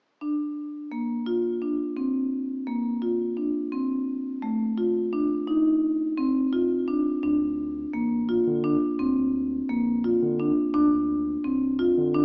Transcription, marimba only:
0.21 D4
0.92 A#3
1.26 F4
1.62 D4
1.97 C4
2.67 A#3
3.02 F4
3.37 D4
3.72 C4
4.42 A3
4.78 F4
5.13 D4
5.47 D#4
6.18 C4
6.53 F4
6.88 D4
7.23 D4
7.94 A#3
8.29 F4
8.64 D4
8.99 C4
9.69 A#3
10.04 F4
10.40 D4
10.74 D4
11.44 C4
11.79 F4
12.14 D4

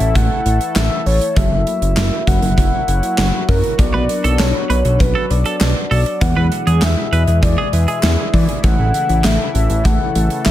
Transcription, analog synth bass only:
0.00 A1
0.15 A1
0.46 A1
0.76 A1
1.06 A1
1.36 F#1
1.51 F#1
1.82 F#1
1.97 F#1
2.27 F#1
2.42 F#1
2.58 F#1
2.88 F#1
3.18 F#1
3.49 F#2
3.79 B1
3.94 B1
4.24 B1
4.39 B1
4.70 B1
4.85 B1
5.00 B1
5.30 B1
5.61 B1
5.91 B1
6.21 E2
6.37 E2
6.67 E2
6.82 E2
7.12 E2
7.28 E2
7.43 E2
7.73 E2
8.03 E2
8.34 E3
8.64 A1
8.79 A1
9.09 A1
9.24 A1
9.55 A1
9.70 A1
9.85 A1
10.15 A1
10.46 A1

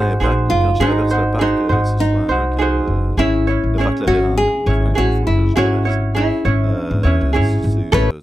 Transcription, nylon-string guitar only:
Already playing: G#4
0.50 F4
0.81 D#4
1.41 D#4
2.00 D#4
3.19 E4
4.07 F#4
4.38 G#4
4.98 F#4
5.27 E4
5.57 F#4
6.16 E4
6.77 D4
7.94 B4

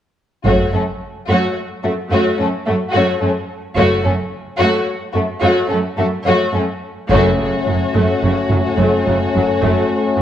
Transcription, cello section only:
0.46 F#2
0.74 F#2
1.29 F#2
1.84 F#2
2.12 F#2
2.40 F#2
2.67 F#2
2.95 F#2
3.22 F#2
3.77 F#2
4.05 F#2
4.59 F#2
5.15 F#2
5.42 F#2
5.70 F#2
5.98 F#2
6.26 F#2
6.54 F#2
7.11 F#2
7.38 F#2
7.67 F#2
7.95 F#2
8.23 F#2
8.50 F#2
8.77 F#2
9.06 F#2
9.34 F#2
9.62 F#2
10.18 F#2

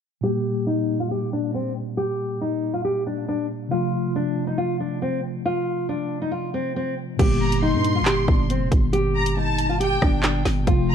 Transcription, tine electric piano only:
0.21 A#2 G3
0.25 A#3 G4
3.69 C3 F3
3.73 A3 F4
7.17 A#2 G3
7.21 A#3 G4
10.64 C3 F3
10.68 A3 F4

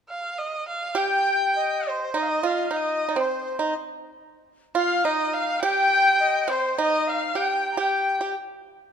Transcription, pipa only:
0.95 G4
2.14 D#4
2.43 F4
2.71 D#4
3.08 D#4
3.16 C4
3.59 D#4
4.75 F4
5.05 D#4
5.63 G4
6.48 C4
6.78 D#4
7.35 G4
7.77 G4
8.21 G4

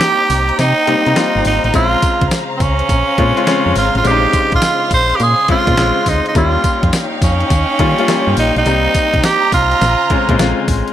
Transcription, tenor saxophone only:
Already playing: G4
0.60 D#4
1.46 D#4
1.65 D#4
1.75 F4
2.57 C4
2.62 C#4
3.78 F4
3.97 F4
4.07 G4
4.55 F4
4.94 C5
5.16 G4
5.22 G#4
5.51 F4
6.09 D#4
6.28 D#4
6.37 F4
7.24 C#4
8.39 D#4
8.57 D#4
9.25 G4
9.54 F4

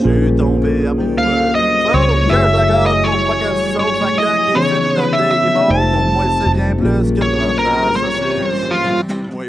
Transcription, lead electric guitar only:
1.18 F5
1.55 D#5
1.94 C#5
2.30 E5
2.86 D#5
3.04 C#5
3.79 C#5
4.18 D#5
4.55 C#5
5.01 B4
5.13 E5
5.31 E5
5.71 A5
7.22 C#5
7.59 A#4
7.96 C#5
8.50 C5
8.71 F4

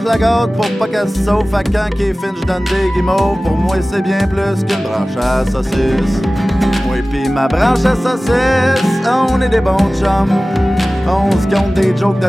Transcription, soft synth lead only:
Already playing: D5
0.65 B4
2.18 B5
3.19 A5
3.70 G5
4.72 E5
6.24 G#5
7.26 F#5
8.27 G#5
9.29 F#5
10.31 F#5
11.33 E5
11.84 D5

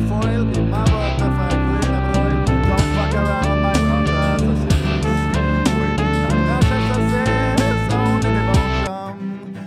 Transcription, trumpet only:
1.21 D4
1.84 G4
2.48 A4
3.12 C5
3.45 D5
4.07 D5
5.04 A4
5.35 C5
5.67 A4
5.99 A4
6.31 C5
6.63 A4
6.96 A4
7.26 A4
7.60 A4
7.91 A4
8.24 A4
8.55 A4

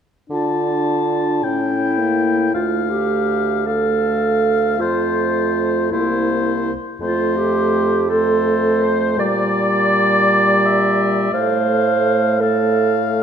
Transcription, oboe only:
0.33 A5
1.44 G5
2.54 F5
3.68 F5
4.81 C5
5.92 C5
7.02 C5
8.10 C5
9.20 D5
10.65 E5
11.34 F5
12.42 F5

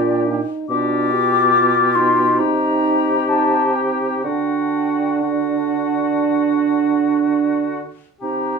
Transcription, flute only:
Already playing: D5
0.69 D6
1.95 C6
2.39 A#5
3.29 A5
3.75 G5
4.23 G5
5.21 F#5
8.22 A#5

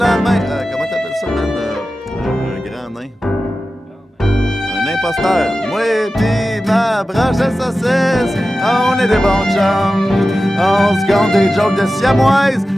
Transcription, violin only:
0.03 F5
0.28 E5
1.28 D5
1.76 A#4
2.26 C5
4.21 G5
5.17 F5
5.64 D5
5.89 D5
6.14 E5
8.15 G5
9.13 F5
9.61 D5
10.11 G5
11.10 F5
11.59 D5
12.07 E5

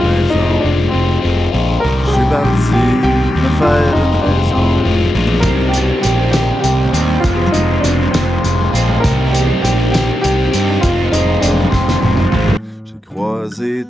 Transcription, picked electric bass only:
0.03 F1
0.33 F1
0.64 F1
0.93 F1
1.24 F1
1.54 A#1
1.84 C2
2.44 A#1
3.04 C2
3.35 D#2
3.66 F1
3.95 F1
4.26 F1
4.55 F1
4.85 F1
5.14 A#1
5.43 C2
6.05 A#1
6.63 C2
6.93 D#2
7.24 F1
7.53 F1
7.83 F1
8.14 F1
8.44 F1
8.73 A#1
9.04 C2
9.63 A#1
10.24 C2
10.54 G2
10.83 F1
11.12 F1
11.43 F1
11.72 F1
12.02 F1
12.34 G#1

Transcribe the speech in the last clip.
maison. Je suis parti me faire une raison. Croisé